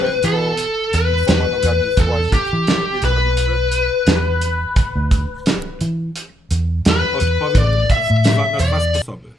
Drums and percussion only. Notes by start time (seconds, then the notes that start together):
0.23 closed hi-hat
0.57 closed hi-hat
0.93 closed hi-hat
1.28 snare, closed hi-hat
1.63 closed hi-hat
1.97 kick, closed hi-hat
2.32 kick, closed hi-hat
2.67 snare, closed hi-hat
3.02 closed hi-hat
3.37 closed hi-hat
3.72 closed hi-hat
4.07 snare, closed hi-hat
4.41 closed hi-hat
4.76 kick, closed hi-hat
5.11 kick, closed hi-hat
5.46 snare, closed hi-hat
5.81 closed hi-hat
6.16 closed hi-hat
6.51 closed hi-hat
6.85 snare, closed hi-hat
7.20 closed hi-hat
7.55 kick, closed hi-hat
7.90 kick, closed hi-hat
8.24 snare, closed hi-hat
8.59 closed hi-hat
8.94 closed hi-hat